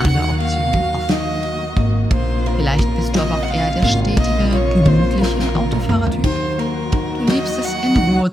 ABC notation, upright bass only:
X:1
M:6/8
L:1/8
Q:3/8=58
K:Bbm
V:1 name="Upright bass" clef=bass
E,,4- E,, A,,, | B,,,4- B,,, A,,, | B,,,4- B,,, D,, | E,,4- E,, D,, |]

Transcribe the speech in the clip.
alle Optionen offen. Vielleicht bist du aber auch eher der stetige, gemütliche Autofahrertyp. Du liebst es, in Ruhe